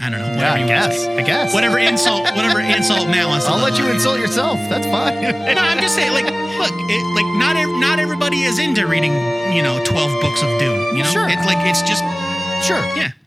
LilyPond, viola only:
\new Staff \with { instrumentName = "Viola" } { \time 6/8 \key bes \major \tempo 4. = 56 r8 f'4. f'4 | f'8 f'4. f'4 | r8 d'4 ees'8 ees'4 | r8 f'4. f'4 |
f'8 f'4. f'4 | r8 ees'4 des'8 des'4 | }